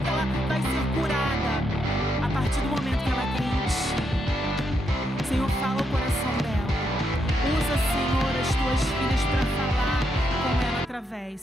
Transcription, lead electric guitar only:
\new Staff \with { instrumentName = "Lead electric guitar" } { \time 4/4 \key c \lydian \tempo 4 = 199 r1 | r1 | r4. <e' e''>8 <g' g''>8 <a' a''>8 <g' g''>4 | <fis' fis''>8 <fis' fis''>8 <d' d''>2~ <d' d''>8 r8 |
r1 | r1 | r8 <d' d''>4 <e' e''>8 <f' f''>4 <f' f''>4 | <g' g''>4 <e' e''>4 <g' g''>4 r4 |
r8 <d' d''>4 <e' e''>4. <f' f''>8 <f' f''>8 | }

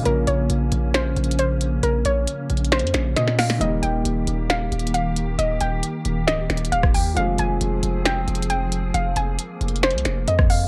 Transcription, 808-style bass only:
\new Staff \with { instrumentName = "808-style bass" } { \clef bass \time 4/4 \key bes \dorian \tempo 4 = 135 bes,,8 bes,,8 bes,,8 bes,,4 bes,,4. | bes,,8 bes,,8 r8 bes,,8. f,16 bes,,8 bes,4 | ees,,8 ees,,8 ees,,8 ees,,4 ees,,4. | ees,,8 ees,,8 r8 ees,,8 des,,16 ees,,16 ees,,8 ees,,8 ees,8 |
f,,8 f,,8 f,,8 f,,4 f,,4. | f,,8 f,,8 r8 f,,8. c,16 f,,8 f,4 | }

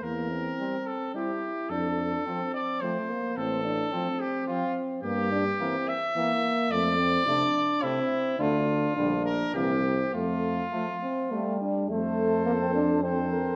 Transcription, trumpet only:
\new Staff \with { instrumentName = "Trumpet" } { \time 3/4 \key f \major \tempo 4 = 107 bes'4. a'8 g'4 | a'4. d''8 c''4 | a'4. g'8 f'8 r8 | g'4. e''4. |
d''2 e'4 | f'4. bes'8 g'4 | f'2~ f'8 r8 | c''2 c''4 | }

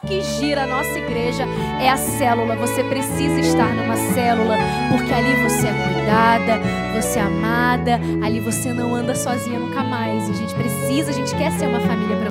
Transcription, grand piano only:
\new Staff \with { instrumentName = "Grand piano" } { \time 2/4 \key d \major \tempo 4 = 118 \tuplet 3/2 { d,8 d'8 a'8 d''8 a'8 d'8 } | \tuplet 3/2 { a,,8 e'8 <g' a'>8 d,8 d'8 <fis' a'>8 } | \tuplet 3/2 { a,8 cis'8 a'8 cis''8 a'8 cis'8 } | \tuplet 3/2 { e,8 d'8 <e' b'>8 a,8 cis'8 <e' a'>8 } |
\key a \major \tuplet 3/2 { fis,8 cis'8 <fis' a'>8 d,8 b8 <fis' a'>8 } | \tuplet 3/2 { d,8 b8 <e' gis'>8 cis,8 cis'8 <e' a'>8 } | \tuplet 3/2 { fis,8 cis'8 <fis' a'>8 b,,8 d'8 <fis' b'>8 } | \tuplet 3/2 { e,8 cis'8 <e' a'>8 e,8 b8 <e' gis'>8 } |
a,8 e8 <cis' e' a'>8 cis'8 | gis,8 <e' b'>8 a,8 <e' cis''>8 | fis,8 cis8 <cis' a' cis''>8 cis'8 | eis,8 <gis' cis''>8 fis,8 <a' cis''>8 | }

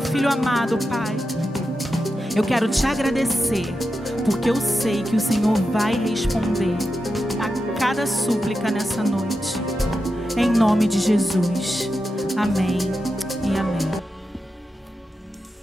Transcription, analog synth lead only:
\new Staff \with { instrumentName = "Analog synth lead" } { \time 4/4 \key bes \mixolydian \tempo 4 = 120 bes'4 g'4. r4. | g'2 bes'4. bes'8~ | bes'4 aes'4. r4. | f'2 aes'4. aes'8~ |
aes'4 g'4. r4. | f'2 g'4. g'8~ | g'4 g'4. r4. | }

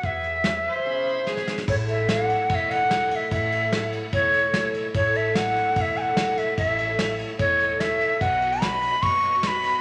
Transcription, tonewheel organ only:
\new Staff \with { instrumentName = "Tonewheel organ" } { \time 4/4 \key e \mixolydian \tempo 4 = 147 <gis' b' e''>4 <gis' b' cis''>4 <cis' gis' b''>4 <gis' b' cis''>4 | \key a \lydian <e' a' cis'' e''>4 <e' a' cis'' e''>4 <e' a' cis'' dis''>4 <e' a' cis'' dis''>4 | <e' a' cis'' fis''>4 <e' a' cis'' fis''>4 <e' a' cis'' e''>4 <e' a' cis'' e''>4 | <e' a' cis'' e''>4 <e' a' cis'' e''>4 <e' a' cis'' e''>4 <e' a' cis'' e''>4 |
<e' a' cis'' e''>4 <e' a' cis'' e''>4 <e' a' cis'' dis''>4 <e' a' cis'' e''>4 | <fis' b' cis'' dis''>4 <fis' b' cis'' dis''>4 <fis' b' cis'' dis''>4 <fis' b' cis'' dis''>4 | }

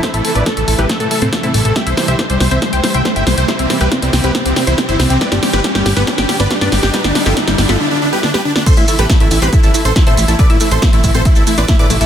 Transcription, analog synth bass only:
\new Staff \with { instrumentName = "Analog synth bass" } { \clef bass \time 4/4 \key a \minor \tempo 4 = 139 r16 a,,16 r16 a,,16 r16 a,,16 a,,16 a,,16 r16 a,16 r16 a,16 r16 a,16 a,,16 a,,16 | r16 c,16 r16 c,16 r16 c,16 c,16 c,16 r16 c,16 r16 c,16 r16 g,,16 c,16 c,16 | r16 c,16 r16 c,16 r16 c,16 c,16 c,16 r16 c,16 r16 c,16 r16 g,,16 c,16 c,16 | r16 g,,16 r16 g,,16 r16 g,,16 g,,16 g,,16 r16 g,,16 r16 g,,16 r16 g,16 g,,16 g,,16 |
r16 g,,16 r16 g,,16 r16 g,,16 g,,16 g,,16 r2 | r16 a,,16 r16 a,,16 r16 a,,16 a,,16 a,,16 r16 a,,16 r16 a,,16 r16 a,16 a,,16 a,,16 | r16 a,,16 r16 a,,16 r16 a,,16 a,,16 a,,16 r16 a,,16 r16 a,,16 r16 a,16 a,,16 a,,16 | }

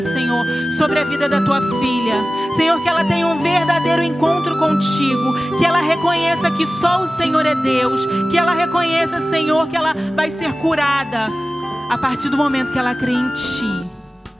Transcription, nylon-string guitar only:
\new Staff \with { instrumentName = "Nylon-string guitar" } { \time 4/4 \key d \dorian \tempo 4 = 70 e8 b8 g'8 g8 b8 g'8 b8 g8 | d8 b8 g'8 g8 b8 g'8 a16 b16 g8 | c8 c'8 g'8 g8 c'8 g'8 c'8 g8 | d,8 c'8 f'8 a8 d8 f'8 a8 c'8 | }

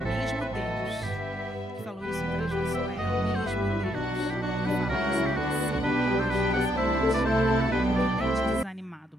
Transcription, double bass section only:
\new Staff \with { instrumentName = "Double bass section" } { \clef bass \time 2/4 \key e \minor \tempo 4 = 125 a,,4 a,,4 | g,,4 r4 | e,,2 | fis,,4 g,,4 |
b,,2 | cis,4 d,4 | \key g \major b,,2 | c,2 |
b,,4 c,4 | }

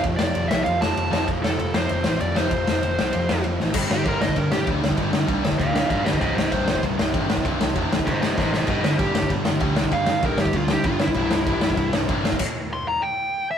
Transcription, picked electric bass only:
\new Staff \with { instrumentName = "Picked electric bass" } { \clef bass \time 4/4 \key g \mixolydian \tempo 4 = 194 f,,8 f,,8 f,,8 c,8 f,8 f,,8 f,,8 f,,8 | f,,8 f,,8 f,,8 f,8 f,,8 a,,8 f,,8 f,,8 | f,,8 f,,8 f,,8 c,8 f,8 f,,8 f,,8 a,,8 | g,,8 g,,8 g,,8 g,,8 g,,8 g,,8 d,4 |
g,,8 g,8 c,8 g,,8 d,4 g,,4 | c,,8 c,,8 c,,8 c,,8 c,,8 c,,8 g,,4 | c,,8 c,8 f,,8 c,,8 g,,4 a,,4 | g,,8 g,,8 g,,8 g,,8 g,,8 g,,8 d,4 |
g,,8 g,8 c,8 g,,8 d,4 g,,4 | c,,8 c,,8 c,,8 c,,8 c,,8 c,,8 g,,4 | r1 | }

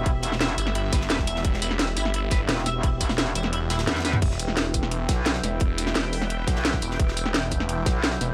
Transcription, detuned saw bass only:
\new Staff \with { instrumentName = "Detuned saw bass" } { \clef bass \time 4/4 \key e \minor \tempo 4 = 173 r4. g,,4. e,,4 | e,,4. g,,4. r4 | r4. e,,4. r4 | e,,2~ e,,8 r4 e,,8~ |
e,,4 e,,4. r4 e,,8 | e,,2~ e,,8 r4 e,,8 | }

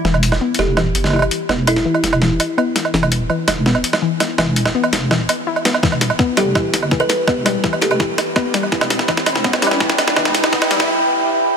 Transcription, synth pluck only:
\new Staff \with { instrumentName = "Synth pluck" } { \clef bass \time 4/4 \key e \minor \tempo 4 = 166 e4 b8 r8 e8 r8 e4 | b8 r8 e8 r8 e4 b8 r8 | e8 r8 e4 b8 r8 e8 r8 | e4 b8 r8 e8 r8 e'8 b8 |
e4 b8 g8 e8 r8 e4 | b8 g8 e8 r8 e4 b8 g8 | e8 r8 e4 b8 g8 e8 r8 | e4 b8 g8 r2 | }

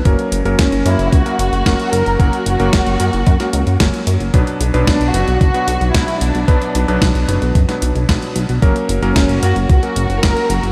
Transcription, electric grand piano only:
\new Staff \with { instrumentName = "Electric grand piano" } { \time 4/4 \key b \minor \tempo 4 = 112 <fis ais cis' ais'>8. <fis ais cis' ais'>8. <fis ais cis' ais'>8 r16 <fis ais cis' ais'>8. <fis ais cis' ais'>4 | <fis ais cis' ais'>8. <fis ais cis' ais'>8. <fis ais cis' ais'>8 r16 <fis ais cis' ais'>8. <fis ais cis' ais'>4 | <b, fis b d' b'>8. <b, fis b d' b'>8. <b, fis b d' b'>8 r16 <b, fis b d' b'>8. <b, fis b d' b'>4 | <b, fis b d' b'>8. <b, fis b d' b'>8. <b, fis b d' b'>8 r16 <b, fis b d' b'>8. <b, fis b d' b'>4 |
<fis ais cis' ais'>8. <fis ais cis' ais'>8. <fis ais cis' ais'>8 r16 <fis ais cis' ais'>8. <fis ais cis' ais'>4 | }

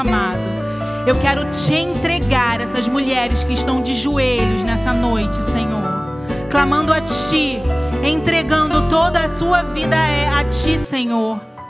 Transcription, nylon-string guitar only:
\new Staff \with { instrumentName = "Nylon-string guitar" } { \time 4/4 \key g \major \tempo 4 = 110 << { <c' g' b'>4. r8 <fis c' e'>4 r8 <b fis' a'>8~ | <b fis' a'>4 <b fis' a'>4 r8 <b fis' a'>4. | <b fis' a'>2 <b fis' a'>4. <b fis' a'>8~ | <b fis' a'>4 <b fis' a'>4. <b fis' a'>4. |
<a g'>2 <a ees' g'>4. <g d' f'>8 | } \\ { a2 d2 | g2 d2 | g2 d2 | g2 d2 |
f2 c2 | } >> }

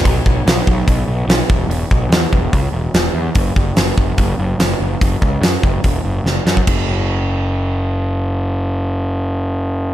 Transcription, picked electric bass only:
\new Staff \with { instrumentName = "Picked electric bass" } { \clef bass \time 4/4 \key e \lydian \tempo 4 = 145 b,,8 b,,8 b,,8 b,,8 b,,8 b,,8 b,,8 e,,8 | e,,8 b,,8 e,8 e,,8 cis,8 e,,8 e,,8 e,8 | fis,,8 fis,,8 fis,,8 fis,,8 fis,,8 fis,,8 fis,,8 fis,,8 | fis,,8 cis,8 fis,8 fis,,8 e,,8 fis,,8 fis,,8 fis,8 |
fis,,1~ | fis,,1 | }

